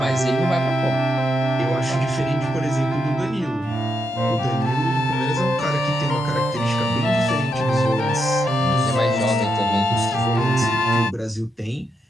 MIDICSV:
0, 0, Header, 1, 5, 480
1, 0, Start_track
1, 0, Key_signature, -1, "major"
1, 0, Tempo, 991736
1, 1773, Time_signature, 4, 2, 24, 8
1, 2245, Tempo, 956938
1, 5497, End_track
2, 0, Start_track
2, 0, Title_t, "Violin"
2, 0, Program_c, 0, 40
2, 0, Note_on_c, 0, 79, 66
2, 1513, Note_off_c, 0, 79, 0
2, 1777, Note_on_c, 0, 77, 65
2, 2226, Note_off_c, 0, 77, 0
2, 2250, Note_on_c, 0, 81, 70
2, 2727, Note_on_c, 0, 82, 69
2, 2735, Note_off_c, 0, 81, 0
2, 2976, Note_on_c, 0, 84, 69
2, 2984, Note_off_c, 0, 82, 0
2, 3212, Note_on_c, 0, 82, 69
2, 3220, Note_off_c, 0, 84, 0
2, 3452, Note_on_c, 0, 81, 67
2, 3459, Note_off_c, 0, 82, 0
2, 3691, Note_on_c, 0, 79, 56
2, 3699, Note_off_c, 0, 81, 0
2, 3735, Note_on_c, 0, 81, 54
2, 3742, Note_off_c, 0, 79, 0
2, 3775, Note_on_c, 0, 79, 58
2, 3782, Note_off_c, 0, 81, 0
2, 3815, Note_on_c, 0, 81, 59
2, 3822, Note_off_c, 0, 79, 0
2, 3856, Note_on_c, 0, 79, 58
2, 3863, Note_off_c, 0, 81, 0
2, 3891, Note_on_c, 0, 81, 61
2, 3899, Note_off_c, 0, 79, 0
2, 3931, Note_on_c, 0, 79, 62
2, 3938, Note_off_c, 0, 81, 0
2, 3976, Note_on_c, 0, 81, 59
2, 3983, Note_off_c, 0, 79, 0
2, 4012, Note_on_c, 0, 79, 74
2, 4019, Note_off_c, 0, 81, 0
2, 4162, Note_off_c, 0, 79, 0
2, 4165, Note_on_c, 0, 77, 68
2, 4406, Note_on_c, 0, 76, 74
2, 4413, Note_off_c, 0, 77, 0
2, 4651, Note_on_c, 0, 77, 77
2, 4658, Note_off_c, 0, 76, 0
2, 5121, Note_off_c, 0, 77, 0
2, 5124, Note_on_c, 0, 81, 77
2, 5497, Note_off_c, 0, 81, 0
2, 5497, End_track
3, 0, Start_track
3, 0, Title_t, "Violin"
3, 0, Program_c, 1, 40
3, 0, Note_on_c, 1, 76, 65
3, 1516, Note_off_c, 1, 76, 0
3, 2016, Note_on_c, 1, 72, 69
3, 2122, Note_off_c, 1, 72, 0
3, 2127, Note_on_c, 1, 67, 69
3, 2249, Note_on_c, 1, 69, 71
3, 2257, Note_off_c, 1, 67, 0
3, 2488, Note_on_c, 1, 70, 67
3, 2496, Note_off_c, 1, 69, 0
3, 2610, Note_on_c, 1, 72, 74
3, 2617, Note_off_c, 1, 70, 0
3, 2727, Note_off_c, 1, 72, 0
3, 2730, Note_on_c, 1, 74, 76
3, 2966, Note_off_c, 1, 74, 0
3, 2975, Note_on_c, 1, 70, 73
3, 3016, Note_off_c, 1, 70, 0
3, 3097, Note_on_c, 1, 72, 74
3, 3211, Note_off_c, 1, 72, 0
3, 3217, Note_on_c, 1, 74, 82
3, 3448, Note_off_c, 1, 74, 0
3, 3451, Note_on_c, 1, 76, 80
3, 3567, Note_off_c, 1, 76, 0
3, 3572, Note_on_c, 1, 74, 76
3, 3612, Note_off_c, 1, 74, 0
3, 3690, Note_on_c, 1, 72, 79
3, 3921, Note_off_c, 1, 72, 0
3, 3924, Note_on_c, 1, 70, 80
3, 4041, Note_off_c, 1, 70, 0
3, 4044, Note_on_c, 1, 72, 80
3, 4166, Note_on_c, 1, 74, 83
3, 4174, Note_off_c, 1, 72, 0
3, 4397, Note_off_c, 1, 74, 0
3, 4400, Note_on_c, 1, 72, 76
3, 4520, Note_off_c, 1, 72, 0
3, 4524, Note_on_c, 1, 70, 77
3, 4646, Note_on_c, 1, 69, 92
3, 4654, Note_off_c, 1, 70, 0
3, 5005, Note_on_c, 1, 67, 79
3, 5013, Note_off_c, 1, 69, 0
3, 5122, Note_on_c, 1, 65, 93
3, 5129, Note_off_c, 1, 67, 0
3, 5497, Note_off_c, 1, 65, 0
3, 5497, End_track
4, 0, Start_track
4, 0, Title_t, "Viola"
4, 0, Program_c, 2, 41
4, 0, Note_on_c, 2, 65, 52
4, 85, Note_on_c, 2, 67, 59
4, 92, Note_off_c, 2, 65, 0
4, 209, Note_on_c, 2, 65, 51
4, 216, Note_off_c, 2, 67, 0
4, 333, Note_on_c, 2, 64, 56
4, 341, Note_off_c, 2, 65, 0
4, 447, Note_off_c, 2, 64, 0
4, 450, Note_on_c, 2, 62, 51
4, 571, Note_on_c, 2, 60, 56
4, 578, Note_off_c, 2, 62, 0
4, 689, Note_off_c, 2, 60, 0
4, 694, Note_on_c, 2, 62, 56
4, 812, Note_on_c, 2, 64, 55
4, 819, Note_off_c, 2, 62, 0
4, 933, Note_on_c, 2, 65, 51
4, 940, Note_off_c, 2, 64, 0
4, 1049, Note_on_c, 2, 64, 56
4, 1056, Note_off_c, 2, 65, 0
4, 1169, Note_off_c, 2, 64, 0
4, 1171, Note_on_c, 2, 62, 51
4, 1210, Note_off_c, 2, 62, 0
4, 1293, Note_on_c, 2, 64, 54
4, 1411, Note_on_c, 2, 65, 54
4, 1418, Note_off_c, 2, 64, 0
4, 1530, Note_off_c, 2, 65, 0
4, 1533, Note_on_c, 2, 64, 57
4, 1652, Note_off_c, 2, 64, 0
4, 1654, Note_on_c, 2, 62, 55
4, 1771, Note_off_c, 2, 62, 0
4, 5497, End_track
5, 0, Start_track
5, 0, Title_t, "Cello"
5, 0, Program_c, 3, 42
5, 0, Note_on_c, 3, 48, 58
5, 1514, Note_off_c, 3, 48, 0
5, 1776, Note_on_c, 3, 45, 64
5, 1994, Note_off_c, 3, 45, 0
5, 2011, Note_on_c, 3, 46, 57
5, 2125, Note_off_c, 3, 46, 0
5, 2129, Note_on_c, 3, 48, 63
5, 2717, Note_off_c, 3, 48, 0
5, 2733, Note_on_c, 3, 50, 63
5, 3203, Note_off_c, 3, 50, 0
5, 3215, Note_on_c, 3, 46, 66
5, 3680, Note_off_c, 3, 46, 0
5, 3691, Note_on_c, 3, 48, 66
5, 3922, Note_off_c, 3, 48, 0
5, 3929, Note_on_c, 3, 50, 67
5, 4166, Note_on_c, 3, 48, 66
5, 4173, Note_off_c, 3, 50, 0
5, 4408, Note_on_c, 3, 46, 69
5, 4415, Note_off_c, 3, 48, 0
5, 4647, Note_on_c, 3, 45, 65
5, 4655, Note_off_c, 3, 46, 0
5, 4766, Note_off_c, 3, 45, 0
5, 4769, Note_on_c, 3, 43, 61
5, 4809, Note_off_c, 3, 43, 0
5, 4885, Note_on_c, 3, 45, 66
5, 5002, Note_off_c, 3, 45, 0
5, 5006, Note_on_c, 3, 46, 70
5, 5123, Note_on_c, 3, 48, 75
5, 5131, Note_off_c, 3, 46, 0
5, 5242, Note_on_c, 3, 45, 67
5, 5249, Note_off_c, 3, 48, 0
5, 5359, Note_off_c, 3, 45, 0
5, 5362, Note_on_c, 3, 46, 68
5, 5479, Note_off_c, 3, 46, 0
5, 5482, Note_on_c, 3, 48, 65
5, 5497, Note_off_c, 3, 48, 0
5, 5497, End_track
0, 0, End_of_file